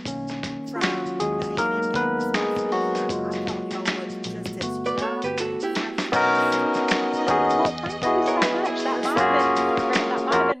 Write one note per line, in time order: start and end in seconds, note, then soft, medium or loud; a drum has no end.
0.05 0.56 B1 loud
0.05 1.54 D#3 medium
0.05 1.54 A#3 soft
0.05 1.55 C#4 medium
0.05 kick loud
0.05 closed hi-hat medium
0.05 shaker medium
0.28 snare soft
0.28 shaker soft
0.43 kick medium
0.43 snare soft
0.43 closed hi-hat medium
0.67 muted fingered electric bass stroke soft
0.67 shaker soft
0.76 0.82 F4 medium
0.81 1.18 F#3 medium
0.81 1.21 F#4 medium
0.81 finger snap medium
0.81 snare medium
0.81 closed hi-hat medium
0.81 shaker medium
0.84 finger snap medium
1.06 muted fingered electric bass stroke soft
1.06 shaker soft
1.20 1.58 D#2 medium
1.20 1.56 G#3 medium
1.20 1.55 G#4 medium
1.20 closed hi-hat medium
1.20 shaker soft
1.42 kick medium
1.42 shaker soft
1.57 1.90 E2 loud
1.57 2.72 F#3 medium
1.57 2.34 G#3 soft
1.57 1.94 A#3 medium
1.57 3.06 D#4 medium
1.57 1.97 A#4 loud
1.57 kick medium
1.57 closed hi-hat medium
1.57 shaker medium
1.83 shaker soft
1.94 2.46 D#2 medium
1.94 2.32 B3 medium
1.94 2.35 B4 loud
1.94 kick medium
1.94 closed hi-hat medium
2.20 shaker soft
2.34 2.70 G#3 medium
2.34 2.69 G#4 medium
2.34 finger snap medium
2.34 snare loud
2.34 closed hi-hat medium
2.34 shaker medium
2.56 kick medium
2.56 shaker soft
2.72 4.20 F#3 medium
2.72 4.20 F#4 medium
2.72 open hi-hat soft
2.95 snare soft
2.95 closed hi-hat soft
2.95 shaker soft
3.09 3.60 F#1 loud
3.09 3.63 G#3 medium
3.09 3.63 A#3 medium
3.09 3.63 F4 medium
3.09 kick medium
3.09 closed hi-hat medium
3.09 shaker medium
3.32 snare soft
3.32 shaker soft
3.47 kick medium
3.47 snare soft
3.47 closed hi-hat medium
3.71 muted fingered electric bass stroke soft
3.71 snare soft
3.71 closed hi-hat soft
3.71 shaker soft
3.86 finger snap medium
3.86 snare medium
3.86 closed hi-hat medium
3.86 shaker medium
3.88 finger snap medium
4.09 muted fingered electric bass stroke soft
4.09 shaker soft
4.23 4.56 A#1 medium
4.23 closed hi-hat medium
4.23 shaker soft
4.46 kick medium
4.46 closed hi-hat soft
4.46 shaker soft
4.61 4.94 G1 medium
4.61 5.72 A3 soft
4.61 5.72 B3 soft
4.61 5.72 F#4 medium
4.61 kick medium
4.61 closed hi-hat medium
4.61 shaker medium
4.86 5.00 B4 medium
4.86 5.00 D5 medium
4.86 shaker soft
4.98 5.22 C#5 medium
4.98 muted fingered electric bass stroke soft
4.98 kick medium
4.98 closed hi-hat medium
5.02 5.22 A4 medium
5.22 5.55 G1 medium
5.22 5.38 G4 medium
5.22 5.38 B4 medium
5.22 closed hi-hat soft
5.22 shaker soft
5.38 5.60 F#4 medium
5.38 5.60 A4 medium
5.38 finger snap medium
5.38 closed hi-hat medium
5.38 shaker medium
5.60 6.13 E4 medium
5.60 6.12 G4 medium
5.60 shaker soft
5.75 snare medium
5.75 closed hi-hat medium
5.98 snare medium
5.98 closed hi-hat soft
5.98 shaker soft
6.12 6.64 B1 loud
6.12 7.18 B3 loud
6.12 7.64 B3 medium
6.12 7.19 C#4 loud
6.12 7.20 D#4 loud
6.12 7.20 F#4 loud
6.12 7.64 A#4 medium
6.12 9.14 D#5 medium
6.12 kick loud
6.12 closed hi-hat medium
6.12 crash loud
6.12 shaker medium
6.16 7.21 A#4 loud
6.34 snare soft
6.34 shaker soft
6.52 snare soft
6.52 closed hi-hat medium
6.52 shaker soft
6.74 muted fingered electric bass stroke soft
6.74 snare soft
6.74 shaker soft
6.88 finger snap medium
6.88 snare loud
6.88 closed hi-hat medium
6.88 shaker medium
6.92 finger snap medium
7.13 muted fingered electric bass stroke soft
7.13 shaker soft
7.26 7.60 D#2 medium
7.26 7.65 B3 medium
7.26 7.65 C#4 medium
7.26 7.66 D#4 medium
7.26 7.67 F#4 medium
7.26 kick medium
7.26 closed hi-hat medium
7.26 shaker soft
7.31 7.67 G#4 loud
7.50 closed hi-hat soft
7.50 shaker soft
7.65 8.29 E2 loud
7.65 9.16 E3 medium
7.65 9.16 F#4 medium
7.65 10.52 G#4 medium
7.65 kick loud
7.65 closed hi-hat medium
7.65 shaker medium
7.86 kick medium
7.86 shaker soft
8.02 9.09 B3 medium
8.02 9.10 E4 medium
8.02 9.10 F#4 medium
8.02 9.09 D#5 medium
8.02 kick medium
8.02 closed hi-hat medium
8.07 9.11 G#4 medium
8.26 8.42 A#4 medium
8.26 8.41 C#5 medium
8.26 closed hi-hat soft
8.26 shaker soft
8.42 8.64 G#4 medium
8.42 8.63 B4 medium
8.42 finger snap medium
8.42 finger snap loud
8.42 snare loud
8.42 closed hi-hat medium
8.42 shaker medium
8.65 9.16 E4 medium
8.65 9.16 G#4 medium
8.65 shaker soft
8.79 open hi-hat soft
8.79 shaker soft
9.03 snare soft
9.03 closed hi-hat soft
9.03 shaker soft
9.16 9.68 F#2 loud
9.16 10.52 G#3 medium
9.16 10.22 A#3 loud
9.16 10.23 C#4 loud
9.16 10.24 F4 loud
9.16 10.24 F#4 loud
9.16 10.52 A#4 medium
9.16 10.52 F5 medium
9.16 kick loud
9.16 closed hi-hat medium
9.16 shaker medium
9.20 10.25 G#4 loud
9.39 snare soft
9.39 shaker soft
9.56 snare soft
9.56 closed hi-hat medium
9.56 shaker soft
9.77 muted fingered electric bass stroke soft
9.77 kick loud
9.77 snare soft
9.77 shaker soft
9.93 finger snap medium
9.93 snare loud
9.93 closed hi-hat medium
9.93 shaker medium
9.96 finger snap medium
10.17 muted fingered electric bass stroke soft
10.17 shaker soft
10.30 10.52 F2 medium
10.30 10.52 A#3 medium
10.30 10.52 C#4 medium
10.30 10.52 F4 medium
10.30 10.52 F#4 medium
10.30 closed hi-hat medium
10.30 shaker soft
10.35 10.52 A#4 loud